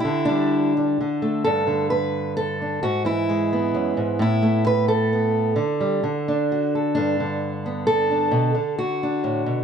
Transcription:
0, 0, Header, 1, 2, 480
1, 0, Start_track
1, 0, Key_signature, 1, "major"
1, 0, Tempo, 464396
1, 44, Time_signature, 3, 2, 24, 8
1, 2445, Tempo, 457666
1, 10065, End_track
2, 0, Start_track
2, 0, Title_t, "Steel-string acoustic guitar"
2, 0, Program_c, 0, 25
2, 2, Note_on_c, 0, 64, 91
2, 50, Note_on_c, 0, 50, 74
2, 261, Note_on_c, 0, 62, 80
2, 302, Note_on_c, 0, 55, 58
2, 740, Note_off_c, 0, 64, 0
2, 771, Note_off_c, 0, 55, 0
2, 795, Note_on_c, 0, 55, 44
2, 1006, Note_off_c, 0, 50, 0
2, 1020, Note_off_c, 0, 55, 0
2, 1040, Note_on_c, 0, 50, 67
2, 1262, Note_on_c, 0, 57, 57
2, 1466, Note_off_c, 0, 57, 0
2, 1477, Note_off_c, 0, 62, 0
2, 1493, Note_on_c, 0, 69, 91
2, 1514, Note_on_c, 0, 43, 73
2, 1714, Note_off_c, 0, 50, 0
2, 1727, Note_on_c, 0, 50, 54
2, 1961, Note_off_c, 0, 69, 0
2, 1965, Note_on_c, 0, 71, 97
2, 2442, Note_off_c, 0, 71, 0
2, 2446, Note_on_c, 0, 69, 93
2, 2708, Note_on_c, 0, 62, 41
2, 2908, Note_off_c, 0, 62, 0
2, 2910, Note_off_c, 0, 43, 0
2, 2925, Note_off_c, 0, 50, 0
2, 2926, Note_off_c, 0, 69, 0
2, 2930, Note_on_c, 0, 66, 88
2, 2931, Note_on_c, 0, 44, 75
2, 3160, Note_on_c, 0, 52, 57
2, 3168, Note_off_c, 0, 66, 0
2, 3172, Note_on_c, 0, 64, 80
2, 3418, Note_on_c, 0, 56, 48
2, 3663, Note_on_c, 0, 59, 46
2, 3886, Note_off_c, 0, 44, 0
2, 3892, Note_on_c, 0, 42, 63
2, 4124, Note_off_c, 0, 42, 0
2, 4129, Note_on_c, 0, 44, 60
2, 4328, Note_off_c, 0, 52, 0
2, 4337, Note_off_c, 0, 56, 0
2, 4361, Note_on_c, 0, 45, 79
2, 4363, Note_off_c, 0, 64, 0
2, 4364, Note_off_c, 0, 44, 0
2, 4387, Note_on_c, 0, 64, 91
2, 4604, Note_on_c, 0, 57, 60
2, 4853, Note_off_c, 0, 64, 0
2, 4859, Note_on_c, 0, 71, 106
2, 5081, Note_off_c, 0, 71, 0
2, 5085, Note_on_c, 0, 69, 96
2, 5326, Note_off_c, 0, 59, 0
2, 5342, Note_on_c, 0, 59, 50
2, 5769, Note_off_c, 0, 57, 0
2, 5792, Note_on_c, 0, 50, 74
2, 5796, Note_off_c, 0, 45, 0
2, 5808, Note_off_c, 0, 59, 0
2, 6052, Note_on_c, 0, 55, 59
2, 6274, Note_off_c, 0, 50, 0
2, 6284, Note_off_c, 0, 55, 0
2, 6293, Note_on_c, 0, 50, 69
2, 6553, Note_on_c, 0, 62, 59
2, 6798, Note_on_c, 0, 66, 47
2, 7032, Note_off_c, 0, 69, 0
2, 7044, Note_on_c, 0, 69, 43
2, 7237, Note_off_c, 0, 62, 0
2, 7238, Note_off_c, 0, 66, 0
2, 7238, Note_off_c, 0, 69, 0
2, 7251, Note_on_c, 0, 62, 82
2, 7271, Note_on_c, 0, 43, 71
2, 7504, Note_off_c, 0, 50, 0
2, 7516, Note_on_c, 0, 50, 59
2, 7995, Note_on_c, 0, 59, 48
2, 8215, Note_on_c, 0, 69, 96
2, 8452, Note_off_c, 0, 62, 0
2, 8468, Note_on_c, 0, 62, 44
2, 8672, Note_off_c, 0, 43, 0
2, 8672, Note_off_c, 0, 59, 0
2, 8683, Note_on_c, 0, 47, 74
2, 8914, Note_off_c, 0, 50, 0
2, 8925, Note_off_c, 0, 47, 0
2, 8927, Note_on_c, 0, 50, 59
2, 9170, Note_off_c, 0, 69, 0
2, 9178, Note_on_c, 0, 66, 82
2, 9432, Note_off_c, 0, 62, 0
2, 9436, Note_on_c, 0, 62, 45
2, 9653, Note_on_c, 0, 45, 65
2, 9885, Note_off_c, 0, 45, 0
2, 9889, Note_on_c, 0, 47, 61
2, 10065, Note_off_c, 0, 47, 0
2, 10065, Note_off_c, 0, 50, 0
2, 10065, Note_off_c, 0, 62, 0
2, 10065, Note_off_c, 0, 66, 0
2, 10065, End_track
0, 0, End_of_file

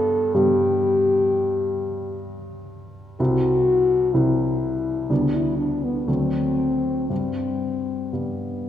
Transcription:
0, 0, Header, 1, 3, 480
1, 0, Start_track
1, 0, Key_signature, 1, "major"
1, 0, Tempo, 947867
1, 1616, Time_signature, 4, 2, 24, 8
1, 2094, Tempo, 969305
1, 3054, Tempo, 1030928
1, 4270, End_track
2, 0, Start_track
2, 0, Title_t, "French horn"
2, 0, Program_c, 0, 60
2, 0, Note_on_c, 0, 69, 81
2, 177, Note_on_c, 0, 67, 80
2, 184, Note_off_c, 0, 69, 0
2, 1134, Note_off_c, 0, 67, 0
2, 1624, Note_on_c, 0, 66, 83
2, 2103, Note_on_c, 0, 64, 64
2, 2111, Note_off_c, 0, 66, 0
2, 2576, Note_on_c, 0, 62, 60
2, 2583, Note_off_c, 0, 64, 0
2, 2696, Note_on_c, 0, 64, 62
2, 2703, Note_off_c, 0, 62, 0
2, 2810, Note_off_c, 0, 64, 0
2, 2813, Note_on_c, 0, 62, 62
2, 2938, Note_on_c, 0, 59, 53
2, 2945, Note_off_c, 0, 62, 0
2, 3060, Note_on_c, 0, 60, 66
2, 3067, Note_off_c, 0, 59, 0
2, 3529, Note_off_c, 0, 60, 0
2, 3532, Note_on_c, 0, 60, 59
2, 4012, Note_on_c, 0, 59, 43
2, 4019, Note_off_c, 0, 60, 0
2, 4270, Note_off_c, 0, 59, 0
2, 4270, End_track
3, 0, Start_track
3, 0, Title_t, "Grand piano"
3, 0, Program_c, 1, 0
3, 0, Control_c, 1, 64, 127
3, 0, Note_on_c, 1, 43, 56
3, 0, Note_on_c, 1, 55, 49
3, 0, Note_on_c, 1, 59, 47
3, 0, Note_on_c, 1, 62, 47
3, 160, Note_off_c, 1, 43, 0
3, 160, Note_off_c, 1, 55, 0
3, 160, Note_off_c, 1, 59, 0
3, 160, Note_off_c, 1, 62, 0
3, 175, Note_on_c, 1, 55, 38
3, 175, Note_on_c, 1, 59, 39
3, 175, Note_on_c, 1, 62, 37
3, 179, Note_on_c, 1, 43, 49
3, 1597, Note_off_c, 1, 55, 0
3, 1597, Note_off_c, 1, 59, 0
3, 1597, Note_off_c, 1, 62, 0
3, 1599, Note_off_c, 1, 43, 0
3, 1619, Note_on_c, 1, 60, 38
3, 1620, Note_on_c, 1, 36, 51
3, 1620, Note_on_c, 1, 64, 39
3, 1621, Note_on_c, 1, 55, 37
3, 1624, Control_c, 1, 64, 0
3, 1697, Control_c, 1, 64, 127
3, 2081, Note_off_c, 1, 60, 0
3, 2082, Note_off_c, 1, 36, 0
3, 2082, Note_off_c, 1, 55, 0
3, 2082, Note_off_c, 1, 64, 0
3, 2095, Note_on_c, 1, 64, 33
3, 2097, Note_on_c, 1, 55, 32
3, 2098, Note_on_c, 1, 60, 31
3, 2099, Note_on_c, 1, 36, 44
3, 2559, Note_off_c, 1, 64, 0
3, 2560, Note_off_c, 1, 36, 0
3, 2560, Note_off_c, 1, 55, 0
3, 2560, Note_off_c, 1, 60, 0
3, 2571, Note_on_c, 1, 55, 34
3, 2572, Note_on_c, 1, 38, 43
3, 2572, Note_on_c, 1, 59, 36
3, 2572, Note_on_c, 1, 62, 36
3, 2580, Control_c, 1, 64, 0
3, 2649, Control_c, 1, 64, 127
3, 3040, Note_off_c, 1, 38, 0
3, 3040, Note_off_c, 1, 55, 0
3, 3040, Note_off_c, 1, 59, 0
3, 3040, Note_off_c, 1, 62, 0
3, 3055, Note_on_c, 1, 38, 37
3, 3055, Note_on_c, 1, 54, 30
3, 3055, Note_on_c, 1, 57, 31
3, 3055, Note_on_c, 1, 62, 30
3, 3064, Control_c, 1, 64, 0
3, 3153, Control_c, 1, 64, 127
3, 3518, Note_off_c, 1, 38, 0
3, 3518, Note_off_c, 1, 54, 0
3, 3518, Note_off_c, 1, 57, 0
3, 3518, Note_off_c, 1, 62, 0
3, 3530, Note_on_c, 1, 62, 31
3, 3531, Note_on_c, 1, 43, 34
3, 3533, Note_on_c, 1, 55, 31
3, 3542, Control_c, 1, 64, 0
3, 3628, Control_c, 1, 64, 127
3, 3999, Note_off_c, 1, 43, 0
3, 3999, Note_off_c, 1, 62, 0
3, 4000, Note_off_c, 1, 55, 0
3, 4011, Note_on_c, 1, 43, 30
3, 4011, Note_on_c, 1, 55, 25
3, 4012, Note_on_c, 1, 62, 23
3, 4270, Note_off_c, 1, 43, 0
3, 4270, Note_off_c, 1, 55, 0
3, 4270, Note_off_c, 1, 62, 0
3, 4270, End_track
0, 0, End_of_file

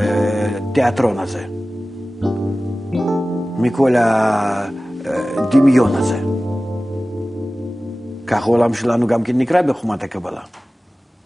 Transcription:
0, 0, Header, 1, 2, 480
1, 0, Start_track
1, 0, Key_signature, -2, "minor"
1, 0, Tempo, 731707
1, 22, Time_signature, 4, 2, 24, 8
1, 5745, End_track
2, 0, Start_track
2, 0, Title_t, "FM electric piano"
2, 0, Program_c, 0, 5
2, 0, Note_on_c, 0, 43, 64
2, 12, Note_on_c, 0, 58, 61
2, 26, Note_on_c, 0, 62, 59
2, 40, Note_on_c, 0, 65, 62
2, 54, Note_on_c, 0, 69, 72
2, 138, Control_c, 0, 64, 127
2, 1423, Note_off_c, 0, 43, 0
2, 1431, Note_off_c, 0, 58, 0
2, 1438, Note_off_c, 0, 62, 0
2, 1445, Note_off_c, 0, 65, 0
2, 1451, Note_off_c, 0, 69, 0
2, 1453, Note_on_c, 0, 43, 53
2, 1459, Note_on_c, 0, 58, 46
2, 1466, Note_on_c, 0, 62, 45
2, 1474, Note_on_c, 0, 65, 48
2, 1480, Note_on_c, 0, 67, 55
2, 1919, Note_on_c, 0, 53, 66
2, 1934, Note_on_c, 0, 60, 65
2, 1937, Note_off_c, 0, 43, 0
2, 1941, Note_off_c, 0, 58, 0
2, 1944, Note_off_c, 0, 62, 0
2, 1948, Note_off_c, 0, 65, 0
2, 1948, Note_on_c, 0, 63, 62
2, 1949, Control_c, 0, 64, 0
2, 1951, Note_off_c, 0, 67, 0
2, 1962, Note_on_c, 0, 67, 65
2, 1976, Note_on_c, 0, 68, 62
2, 2008, Note_off_c, 0, 68, 0
2, 2019, Note_on_c, 0, 69, 78
2, 2075, Control_c, 0, 64, 127
2, 3359, Note_off_c, 0, 63, 0
2, 3366, Note_off_c, 0, 67, 0
2, 3386, Note_on_c, 0, 72, 60
2, 3390, Note_on_c, 0, 63, 49
2, 3394, Note_off_c, 0, 69, 0
2, 3516, Note_off_c, 0, 72, 0
2, 3518, Note_off_c, 0, 63, 0
2, 3524, Note_on_c, 0, 75, 62
2, 3529, Note_on_c, 0, 67, 53
2, 3619, Note_off_c, 0, 75, 0
2, 3621, Note_off_c, 0, 67, 0
2, 3627, Note_on_c, 0, 74, 62
2, 3631, Note_on_c, 0, 65, 53
2, 3757, Note_off_c, 0, 74, 0
2, 3759, Note_off_c, 0, 65, 0
2, 3766, Note_on_c, 0, 72, 55
2, 3769, Note_on_c, 0, 63, 50
2, 3824, Note_off_c, 0, 53, 0
2, 3831, Note_off_c, 0, 60, 0
2, 3838, Note_on_c, 0, 43, 73
2, 3852, Note_on_c, 0, 58, 68
2, 3867, Note_on_c, 0, 62, 64
2, 3869, Control_c, 0, 64, 0
2, 3881, Note_on_c, 0, 65, 64
2, 3894, Note_on_c, 0, 67, 61
2, 3927, Note_off_c, 0, 67, 0
2, 3937, Note_on_c, 0, 69, 78
2, 3980, Control_c, 0, 64, 127
2, 3991, Note_off_c, 0, 72, 0
2, 3993, Note_off_c, 0, 63, 0
2, 5744, Note_off_c, 0, 43, 0
2, 5745, Note_off_c, 0, 58, 0
2, 5745, Note_off_c, 0, 62, 0
2, 5745, Note_off_c, 0, 65, 0
2, 5745, Note_off_c, 0, 69, 0
2, 5745, End_track
0, 0, End_of_file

